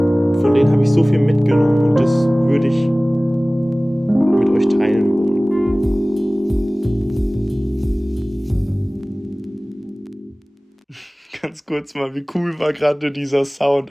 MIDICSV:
0, 0, Header, 1, 2, 480
1, 0, Start_track
1, 0, Tempo, 895522
1, 327, Time_signature, 4, 2, 24, 8
1, 5813, End_track
2, 0, Start_track
2, 0, Title_t, "Tine electric piano"
2, 0, Program_c, 0, 4
2, 0, Control_c, 0, 64, 127
2, 0, Note_on_c, 0, 43, 58
2, 0, Note_on_c, 0, 53, 43
2, 0, Note_on_c, 0, 58, 60
2, 0, Note_on_c, 0, 62, 78
2, 0, Note_on_c, 0, 65, 73
2, 0, Note_on_c, 0, 70, 99
2, 0, Note_on_c, 0, 72, 100
2, 69, Note_off_c, 0, 43, 0
2, 71, Note_off_c, 0, 53, 0
2, 73, Note_off_c, 0, 58, 0
2, 216, Note_off_c, 0, 70, 0
2, 221, Note_off_c, 0, 62, 0
2, 238, Note_on_c, 0, 68, 95
2, 250, Note_on_c, 0, 62, 67
2, 333, Note_on_c, 0, 46, 56
2, 335, Control_c, 0, 64, 0
2, 335, Note_on_c, 0, 50, 48
2, 337, Note_on_c, 0, 56, 62
2, 338, Note_off_c, 0, 65, 0
2, 338, Note_off_c, 0, 72, 0
2, 414, Control_c, 0, 64, 127
2, 793, Note_off_c, 0, 62, 0
2, 810, Note_on_c, 0, 70, 91
2, 819, Note_on_c, 0, 62, 75
2, 826, Note_off_c, 0, 68, 0
2, 1029, Note_off_c, 0, 46, 0
2, 1030, Note_off_c, 0, 50, 0
2, 1031, Note_off_c, 0, 56, 0
2, 1037, Note_off_c, 0, 62, 0
2, 1050, Note_on_c, 0, 72, 96
2, 1053, Note_on_c, 0, 48, 61
2, 1054, Control_c, 0, 64, 0
2, 1056, Note_off_c, 0, 70, 0
2, 1057, Note_on_c, 0, 52, 55
2, 1060, Note_on_c, 0, 58, 67
2, 1062, Note_on_c, 0, 64, 82
2, 1153, Control_c, 0, 64, 127
2, 1390, Note_off_c, 0, 48, 0
2, 1392, Note_off_c, 0, 52, 0
2, 1393, Note_off_c, 0, 58, 0
2, 1987, Note_off_c, 0, 72, 0
2, 1993, Note_off_c, 0, 64, 0
2, 2192, Note_on_c, 0, 56, 74
2, 2225, Note_on_c, 0, 60, 71
2, 2254, Control_c, 0, 64, 0
2, 2255, Note_on_c, 0, 63, 75
2, 2289, Note_on_c, 0, 65, 68
2, 2320, Note_on_c, 0, 67, 84
2, 2357, Control_c, 0, 64, 127
2, 4399, Note_off_c, 0, 56, 0
2, 4433, Note_off_c, 0, 60, 0
2, 4463, Note_off_c, 0, 63, 0
2, 4496, Note_off_c, 0, 65, 0
2, 4528, Note_off_c, 0, 67, 0
2, 5515, Control_c, 0, 64, 0
2, 5813, End_track
0, 0, End_of_file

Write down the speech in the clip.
von denen habe ich so viel mitgenommen und das würde ich mit euch teilen wollen. Ganz kurz mal, wie cool war gerade dieser Sound.